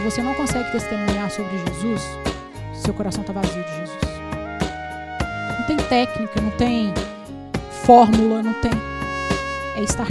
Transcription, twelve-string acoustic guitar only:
Already playing: A#3 C#4 F#4 G#4
0.20 C#4 F#4 G#4
0.50 A#3 C#4 F#4 G#4
0.79 C#4 F#4 G#4
1.09 C#4 F#4 G#4
1.37 C#4 F#4 G#4
1.66 A#3 C#4 F#4 G#4
2.24 A#3 C#4 F#4 G#4
2.53 G#2 D#3 G#3 D#4 G#4 A#4
3.12 G#3 D#4 G#4 A#4
3.41 G#3 D#4 G#4
3.46 A#4
3.71 G#3 D#4 G#4 A#4
4.00 G#2 D#3 G#3 D#4 G#4 A#4
4.60 G#3 D#4 G#4 A#4
4.90 G#3 D#4 G#4 A#4
5.19 G#2 D#3 G#3 D#4 G#4 A#4
5.48 G#3 D#4 G#4 A#4
5.78 G#3 D#4 G#4 A#4
6.37 G#2 D#3 G#3 D#4 G#4 A#4
6.95 G#3 D#4 G#4 A#4
7.25 C#4 F#4 G#4
7.54 F#3 A#3 C#4 F#4 G#4
7.83 C#4 F#4 G#4
8.12 A#3 C#4 F#4 G#4
8.42 C#4 F#4 G#4
8.70 F#3 A#3 C#4 F#4 G#4
9.30 A#3 C#4 G#4
9.59 C#4 F#4 G#4
9.89 F#3 A#3 C#4 F#4 G#4

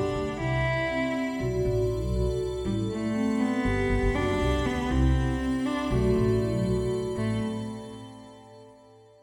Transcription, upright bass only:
0.15 D2
0.40 C2
1.40 B1
1.65 A1
2.02 B1
2.65 A1
3.65 G1
3.90 G1
4.03 G1
4.15 F#1
4.41 B1
4.66 D2
4.91 C2
5.91 B1
6.15 A1
6.53 B1
7.15 A1

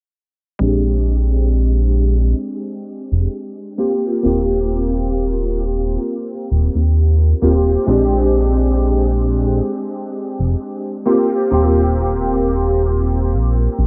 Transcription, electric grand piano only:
0.59 G#3 C4 D4 G4
3.78 A#3 C4 F4 G4
4.23 A#3 C4 F4 G4
7.42 A#3 C4 F4 G4
7.86 G#3 C4 D4 G4
11.05 A#3 C4 F4 G4
11.51 A#3 C4 F4 G4

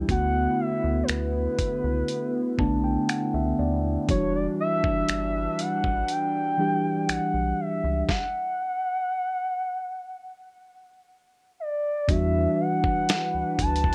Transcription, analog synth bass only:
0.09 D2
0.84 D2
1.09 D2
1.84 C#2
2.59 B1
3.34 C#2
3.59 D#2
4.09 E1
4.84 F#1
5.09 G1
5.84 A1
7.09 B1
7.34 B1
7.84 C#2
12.09 E2
13.34 D2
13.59 D2

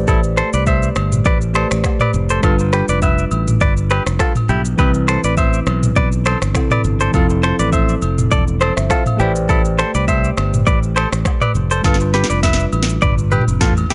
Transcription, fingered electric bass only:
Already playing: A1
0.54 C2
0.96 G1
1.26 A1
1.71 A1
2.14 F1
2.43 G1
2.89 F1
3.31 A1
3.61 G1
4.06 F1
4.49 B1
4.79 C2
5.24 A1
5.67 B1
5.96 B1
6.42 G1
6.84 G1
7.14 F1
7.59 A1
8.02 F1
8.32 E1
8.77 G1
9.20 A1
9.95 C2
10.38 G1
10.67 A1
11.13 A1
11.55 F1
11.84 G1
12.30 F1
12.73 A1
13.02 G1
13.48 F1
13.61 A1
13.91 B1

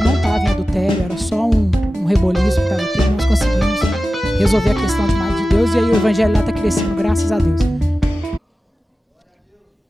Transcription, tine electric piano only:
0.06 F#4
0.27 E4
0.48 D4
0.68 D4
1.10 E4
1.32 D4
1.74 C4
1.95 D4
2.16 E4
2.37 F#4
2.57 E4
2.77 E4
2.99 F#4
3.20 E4
3.41 D4
3.62 D4
4.04 E4
4.25 D4
4.67 C4
4.87 D4
5.08 E4
5.30 G4
5.51 E4
5.72 E4
5.93 F#4
6.14 E4
6.34 D4
6.55 D4
6.97 E4
7.18 D4
7.60 B3
7.81 D4
8.02 D4
8.23 E4

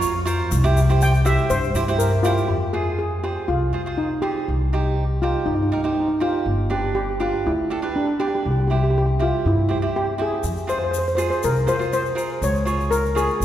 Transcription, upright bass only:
Already playing: F2
0.52 C2
1.50 G2
1.75 G2
2.49 F2
3.49 C2
4.48 C2
5.46 G2
6.46 G1
7.46 D2
8.45 C2
9.45 G2
10.43 F2
11.44 C2
12.42 C#2
13.40 G#1

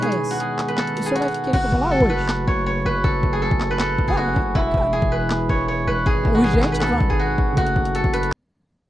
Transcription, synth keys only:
0.00 B2 G#3
0.04 D#4 G#4
7.52 C#3 A3
7.58 F#4 A4

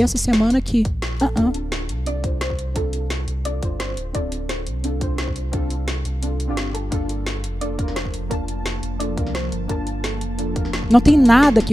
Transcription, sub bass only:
Already playing: F1
0.50 F1
0.85 A#1
1.37 D1
1.89 C2
3.28 C2
3.63 G1
3.97 D1
4.15 D1
4.67 C2
6.05 C2
6.49 G1
6.92 G1
7.44 F1
8.83 F1
9.17 C2
9.52 G1
9.69 G1
10.21 F1
11.60 F1

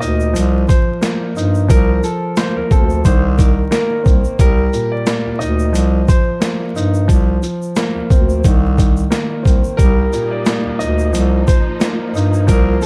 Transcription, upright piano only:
0.00 D#5
0.68 C5
1.70 A#4
2.04 A4
2.37 C5
2.57 A#4
2.71 A4
3.05 C5
3.38 A#4
3.73 A#4
4.41 A#4
4.92 D5
5.39 D#5
6.09 C5
9.77 A#4
10.31 D5
10.79 D#5
11.47 C5
12.49 A#4
12.82 A4

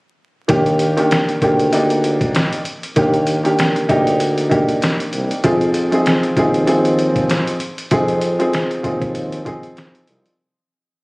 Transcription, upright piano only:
0.48 D#3 A#3 D4 G4
0.97 D#3 A#3 D4 G4
1.42 D#3 A#3 D4 G4
1.72 A#3 D4 D#4 G4
2.96 D#3 A#3 D4 G4
3.44 D#3 A#3 D4 G4
3.89 A#3 D4 D#4 G4
4.50 A#3 D4 D#4 G4
5.44 F3 C4 D#4 G#4
5.91 F3 C4 D#4 G#4
6.37 F3 C4 D#4 G#4
6.67 F3 C4 D#4 G#4
7.91 F3 C4 D#4 G#4
8.39 F3 C4 D#4 G#4
8.83 F3 C4 D#4 G#4
9.45 F3 C4 D#4 G#4

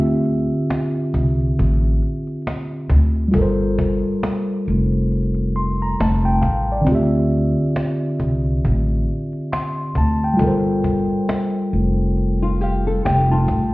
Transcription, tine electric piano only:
Already playing: D3 C4 F4 G4 E5
3.28 G3 F4
3.35 A4 A#4
3.42 C5
5.56 C6
5.82 A#5
6.01 A5
6.25 G5
6.42 F5
6.72 D5
6.81 D3 C4
6.88 F4 G4
6.95 E5
9.52 C6
9.98 A5
10.24 G5
10.34 G3 F4
10.41 A4 A#4
10.47 C5
12.63 F5
13.05 G5
13.32 A5

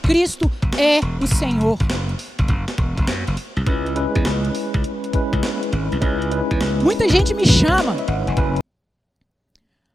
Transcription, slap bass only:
0.04 F#1
0.43 muted slap bass stroke
0.62 F#1
1.02 E1
1.21 F1
1.31 F#1
1.80 G#1
1.90 F#1
2.39 F#1
2.49 F#1
2.78 E1
2.98 F#1
3.07 F#2
3.27 F#1
3.56 C2
3.67 C#2
4.15 E2
4.25 C#2
4.74 C#2
5.13 muted slap bass stroke
5.33 C#2
5.72 G#1
5.92 C2
6.02 C#2
6.51 E2
6.61 C#2
7.10 C#2
7.49 muted slap bass stroke
7.68 C#2
8.08 G#1
8.27 F1
8.37 F#1

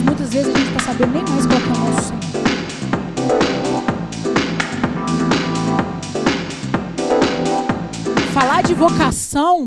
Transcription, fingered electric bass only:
0.07 A1
0.68 A1
0.91 G1
1.03 E2
1.27 E2
1.39 E2
1.63 A1
1.98 G1
2.58 G1
2.69 muted fingered electric bass stroke
2.82 C2
2.93 C3
3.17 C3
3.29 muted fingered electric bass stroke
3.41 C2
3.53 C2
3.64 C2
3.88 A1
4.48 A1
4.72 G1
4.84 E2
5.07 E2
5.20 E2
5.44 A1
5.79 G1
6.39 G1
6.50 muted fingered electric bass stroke
6.63 C2
7.34 E2
7.69 A1
8.29 A1
8.53 G1
8.64 E2
8.88 E2
9.01 E2

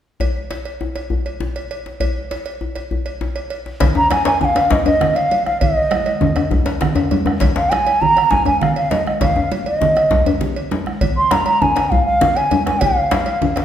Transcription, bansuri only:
3.97 A#5
4.12 G#5
4.27 G#5
4.41 F5 G#5
4.72 D#5
4.87 D#5
5.16 F5
5.46 F5
5.61 D#5
7.57 F5
7.71 G#5
8.01 A#5
8.31 G#5
8.46 G#5
8.61 F5
8.77 F5
8.91 D#5
9.07 D#5
9.22 F5
9.67 D#5
11.17 C6
11.32 A#5
11.48 A#5
11.62 G#5
11.91 F5
12.06 F5
12.37 G#5
12.67 G#5
12.82 F5

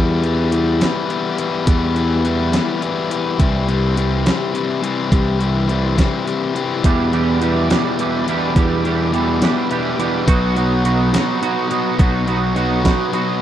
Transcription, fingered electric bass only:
Already playing: E2
1.67 E2
3.40 C2
5.12 C2
6.84 E2
8.56 E2
10.28 B1
12.00 B1

